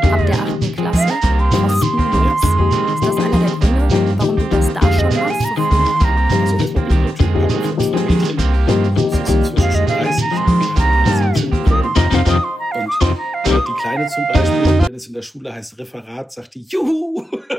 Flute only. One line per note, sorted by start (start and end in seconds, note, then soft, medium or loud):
0.00 0.34 F5 medium
0.97 1.12 F5 loud
1.10 1.41 A#5 medium
1.40 1.67 C6 medium
1.68 1.84 D#6 medium
1.83 3.58 C6 loud
4.84 5.00 F5 loud
4.99 5.11 D#5 medium
5.15 5.32 F5 medium
5.30 5.46 G#5 medium
5.45 5.57 A#5 medium
5.58 6.06 C6 medium
6.05 6.61 A#5 loud
9.61 9.76 F5 medium
9.75 9.88 D#5 loud
9.89 10.03 F5 medium
10.05 10.18 G#5 medium
10.21 10.39 A#5 medium
10.37 10.78 C6 loud
10.79 11.36 A#5 loud
11.71 11.83 D#6 loud
11.83 11.98 C6 medium
11.96 12.16 A#5 medium
12.14 12.27 F5 medium
12.30 12.46 D#6 medium
12.44 12.56 C6 medium
12.59 12.73 A#5 medium
12.72 12.85 F5 loud
12.88 13.02 D#6 loud
13.01 13.14 C6 medium
13.18 13.35 A#5 medium
13.34 13.46 F5 loud
13.51 13.68 D#6 medium
13.66 13.81 C6 medium
13.80 13.98 A#5 medium
13.97 14.07 F5 medium
14.11 14.37 F5 loud